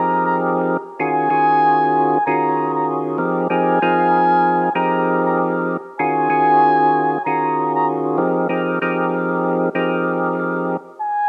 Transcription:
Already playing: F3 C4 D#4 G4 G#4 A#4 A#5
0.26 A#5
0.99 D#3 C#4 F4 F#4 G#4 G#5
1.30 D#3 C#4 F4 F#4 G#4
2.25 D#3 C#4 F4 F#4 G#4 A#5
2.75 A#5
3.18 F3 C4 D#4 G4 G#4 A#4
3.50 F3 C4 D#4 G4 G#4 A#4 G#5
3.82 F3 C4 D#4 F4 G#4 A#4
4.75 F3 C4 D#4 G4 G#4 A#4 A#5
5.25 A#5
5.99 D#3 C#4 F4 F#4 G#4 G#5
6.30 D#3 C#4 F4 F#4 G#4
7.25 D#3 C#4 F4 F#4 G#4 A#5
7.75 A#5
8.18 F3 C4 D#4 G4 G#4 A#4
8.49 F3 C4 D#4 G4 G#4 A#4
8.82 F3 C4 D#4 G4 G#4 A#4
9.75 F3 C4 D#4 G4 G#4 A#4
11.01 G#5

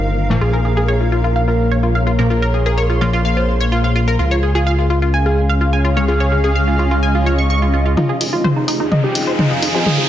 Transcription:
Already playing: G1 D#4 G4 A#4 C5 F5
0.30 A#2 F3 A#3
0.41 A#1 A#3 F4 G#4 C#5
0.53 A#4
0.65 G#4
0.77 G#4
0.88 C#5
1.01 F4
1.12 F4
1.24 F4
1.36 F5 C6
1.48 F4 A#4
1.71 C#5
1.83 F4
1.95 F5
2.07 F4
2.19 A#2 F3 A#3 A#4
2.30 F4 A#4
2.42 A#4
2.54 G#4
2.66 G#4 A#4
2.78 C#5
2.90 F4
3.01 A#2 F3 A#3 F4
3.13 F4
3.25 F5
3.37 F4 C5
3.60 C#5
3.72 F4
3.84 F5
3.96 F4
4.08 A#4
4.19 C#2 C#4 F4 F5
4.31 G#4 C#5
4.43 G#4
4.55 F4 G#4
4.67 F5
4.79 F4
4.90 F4
5.02 F4
5.14 G#5
5.26 F4 G#4
5.48 D#5 F5
5.61 F4
5.73 G#5
5.85 F4
5.97 C#3 G#3 C#4 C#5
6.08 F4 G#4
6.20 C#5
6.32 G#4
6.44 G#4
6.55 F5
6.68 F4
6.79 F4
6.91 F4
7.03 G#5
7.15 F4
7.26 C#5
7.38 C#6
7.50 C#6
7.62 F4
7.74 F4
7.86 F4
7.97 D#4 F4 G#4, mid tom, riser
8.09 G#4 C5
8.21 F1 F4, open hi-hat
8.33 F1 F4
8.44 C5, mid tom
8.56 F1 D#4
8.68 D#4, open hi-hat
8.80 F2 D#4
8.92 D#5, mid tom
9.04 D#4 G4
9.10 G5
9.15 F1, open hi-hat
9.27 F1 C5
9.39 D#4, mid tom
9.51 F2 D#5
9.62 D#4, open hi-hat
9.75 G#1 F3 C4 F4 G#4
9.86 D#4 G#4, mid tom
9.98 G#4

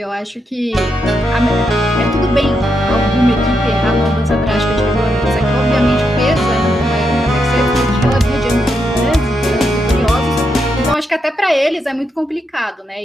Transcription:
0.73 F#1 F#3 A#3 D#4 F#4
1.02 A#1 A#3 D#4 F#4 C#5
1.07 G#3
1.20 G#1 A#3 C#4 D#4 A#4
1.49 B1 A#3 D#4 F#4 C#5
1.68 A#1 G#3 C#4 D#4 G#4
1.95 A#3 D#4 F#4 C#5
2.04 A#3 D#4 F#4 C#5
2.09 F3
2.14 G#1 F#3 A#3 D#4 F#4
2.42 F#1 A#3 D#4 F#4 C#5
2.60 G1 G2 G3 A#3 C#4 G4
2.88 G#1 A#3 D#4 G4 C#5
3.07 A#1
3.36 G1 G3 A#3 C#4 D#4 G4 D#5
3.53 A#1
3.82 A#3 D#4 G4 A#4
3.90 A#3 D#4 G4 A#4
4.01 D#2
4.29 G1 A#3 D#4 G4 C#5
4.47 G#1 G#2 G#3 C4 D#4 G#4
4.76 F#1 G#3 D#4 F#4 C5
4.94 A#1 A#3 D#4 F#4 A#4
5.22 C2 G#3 A#3 D#4 F#4 C5
5.41 C#2 C#3 G#3 B3 D#4 G#4
5.70 B3 D#4 F#4 C#5
5.78 B3 D#4 F#4 C#5
5.87 G#1
6.16 F#3 B3 D#4 F#4 C#5
6.33 C#2 C#3 F#3 A#3 C#4 F#4
6.62 F2 A#3 C#4 F#4 C#5
6.80 D#2 A#3 C#4 F#4 A#4
7.09 A#3 C#4 F#4 C#5
7.26 C#2 C#3 B3 F4 G#4 B4
7.55 B3 F4 G#4 C#5
7.65 B3 F4 G#4 B4
7.73 B1, snare
7.89 high tom
8.02 F1 B3 F4 G#4 C#5, mid tom
8.12 floor tom
8.20 F#1 G#3 C#4 F4 G#4, kick, closed hi-hat
8.49 G#1 A#3 F4 F#4 C#5, closed hi-hat
8.66 A#1 A#3 C#4 F4 A#4, snare, closed hi-hat
8.95 B1 A#3 F4 F#4 D#5, closed hi-hat
9.10 C#2 G3 C#4 F4 G#4, closed hi-hat
9.15 G#3, kick
9.42 A#3 F4 F#4 C#5, snare, closed hi-hat
9.52 A#3 F4 F#4 D#5
9.61 A#1, snare, closed hi-hat
9.87 D2 F#3 A#3 F4 F#4 G#4, kick, closed hi-hat
10.05 D#2 D#3 A#3 C#4 F#4 A#4, kick, closed hi-hat
10.36 C#2 A#3 D#4 F#4 C#5, closed hi-hat
10.51 A#1 C#4 F#4 A#4, closed hi-hat
10.55 A#3, snare
10.76 C4
10.83 B1 A#3 C#4 D#4 F#4 D#5, closed hi-hat

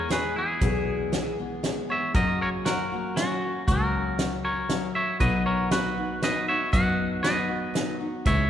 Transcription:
Already playing: E2 C#5
0.09 E3 G#3 B3 G#4 B4, snare, closed hi-hat
0.36 E3 G#3 B3 E4 G#4
0.61 B1 E2 B2 E3 G#3 B3 G#4, kick, closed hi-hat
1.12 E3 G#3 B3 G#4, snare, closed hi-hat
1.38 E3 G#3 B3 G#4
1.63 E3 G#3 B3 G#4, snare, closed hi-hat
1.89 E3 G#3 B3 G#4 C#5 E5
2.14 F#2 C#3 F#3 A#3 C#4 F#4 A#4 D#5, kick, closed hi-hat
2.41 A#4 C#5
2.65 F#3 A#3 C#4 F#4 A#4, snare, closed hi-hat
2.92 F#3 A#3 C#4 F#4
3.16 F#3 A#3 C#4 F#4, snare, closed hi-hat
3.67 C#2 F#2 C#3 F#3 A#3 C#4 F#4 A#4, kick, closed hi-hat
4.18 F#3 A#3 C#4 F#4, snare, closed hi-hat
4.45 A#4 C#5
4.69 F#3 A#3 C#4 F#4, snare, closed hi-hat
4.95 C#5 E5
5.20 B1 B2 F#3 B3 D#4 F#4 B4 D#5, kick, closed hi-hat
5.46 A#4 C#5
5.71 F#3 B3 D#4 F#4 B4, snare, closed hi-hat
5.97 B3 D#4 F#4
6.22 F#3 B3 D#4 F#4 B4 D#5, snare, closed hi-hat
6.47 B3 D#4 F#4 C#5 E5
6.72 F#2 B2 F#3 B3 D#4 F#4 D#5 F#5, kick, closed hi-hat
7.23 F#3 B3 D#4 F#4 B4 D#5, snare, closed hi-hat
7.49 B3 D#4 F#4
7.74 F#3 B3 D#4 F#4, snare, closed hi-hat
7.99 B3 D#4 F#4
8.26 C#2 C#3 E3 G#3 C#4 E4 C#5 E5, kick, closed hi-hat

